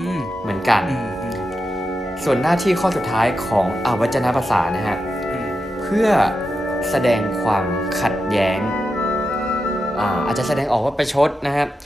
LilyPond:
<<
  \new Staff \with { instrumentName = "Flute" } { \time 3/4 \key fis \minor \tempo 4 = 85 b''8. a''16 gis''4 fis''8. e''16 | fis''8. gis''16 fis''8 e''8 fis''8 a''8 | gis''8. fis''16 e''8. r16 d''8. cis''16 | d''8. e''16 d''8 cis''8 d''8 a''8 |
\key b \dorian b''8 e'''4. d'''4 | }
  \new Staff \with { instrumentName = "Oboe" } { \time 3/4 \key fis \minor r8 a'4 a'4 a'8 | a'8 a'4 a'4 a'8 | r8 a'4 a'4 a'8 | a'8 a'4 a'4 a'8 |
\key b \dorian b'8 a'8 b'8 a'8 b'8 a'8 | }
  \new Staff \with { instrumentName = "Clarinet" } { \time 3/4 \key fis \minor r8 cis'4 cis'4 cis'8 | cis'8 cis'4 cis'4 cis'8 | r8 cis'4 cis'4 cis'8 | d'8 d'4 d'4 d'8 |
\key b \dorian b8 a8 b8 a8 b8 a8 | }
  \new Staff \with { instrumentName = "French horn" } { \clef bass \time 3/4 \key fis \minor r8 fis4 fis4 fis8 | fis8 fis4 fis4 fis8 | r8 fis4 fis4 fis8 | fis8 fis4 fis4 fis8 |
\key b \dorian a8 fis8 a8 fis8 a8 fis8 | }
  \new Staff \with { instrumentName = "Bassoon" } { \clef bass \time 3/4 \key fis \minor fis,4 fis,4 fis,4 | a,4 a,4 a,4 | d,4 d,4 d,4 | fis,4 fis,4 fis,4 |
\key b \dorian d,2. | }
>>